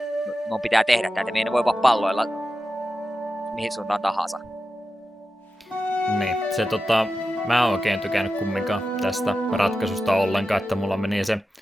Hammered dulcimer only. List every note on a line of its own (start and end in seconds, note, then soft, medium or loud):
0.00 1.86 D4 medium
0.93 5.84 F#3 medium
1.18 1.25 A3 medium
1.26 1.33 A3 soft
1.33 1.40 A3 soft
1.41 1.46 A3 soft
1.46 1.53 A3 soft
1.53 1.61 A3 soft
1.62 1.69 A3 soft
1.70 1.76 A3 soft
1.76 6.20 A3 medium
1.86 1.99 D4 medium
1.99 5.73 D4 medium
5.71 6.59 F#4 medium
6.60 7.36 F#4 medium
6.67 7.60 E4 medium
7.37 10.61 F#4 medium
7.60 11.08 E4 medium
8.56 8.63 B3 medium
8.63 8.71 B3 soft
8.71 8.78 B3 soft
8.79 8.86 B3 soft
8.87 8.93 B3 soft
8.94 8.99 B3 soft
8.99 9.06 B3 soft
9.06 9.12 B3 soft
9.13 9.25 B3 medium
9.25 11.27 B3 medium
9.49 9.62 A3 medium
9.62 10.86 A3 medium
10.87 11.27 A3 soft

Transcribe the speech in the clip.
mun pitää tehdä tätä, minä voi vaan palloilla mihin suuntaan tahansa. Niin, se tota, mä en oikein tykännyt kumminkaan tästä ratkaisusta ollenkaan, että mulla meni se,